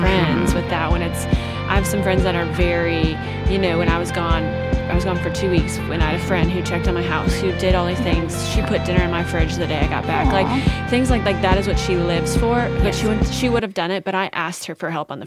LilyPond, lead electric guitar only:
\new Staff \with { instrumentName = "Lead electric guitar" } { \time 4/4 \key c \mixolydian \tempo 4 = 141 bes'8 bes'4 d''2~ d''8 | c''4 bes'8 bes'8 g'4 g'8 a'8~ | a'8 a'4 c''2~ c''8 | c''4 a'8 g'8 a'4 a'8 bes'8~ |
bes'8 bes'4 d''4. c''8 e''8~ | e''8 e''4 g''4. g'8 a'8~ | a'8 a'8 g'4 g'4 a'8 bes'8~ | bes'2. r4 | }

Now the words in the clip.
friends with that when it's, I have some friends that are very, you know, when I was gone, I was gone for two weeks when I had a mm-hmm. friend who checked on my house, who did all these things. She put dinner in my fridge the day I got back. Aw. Like things like like that is what she lives for. But Yes. she went she would have done it, but I asked her for help on the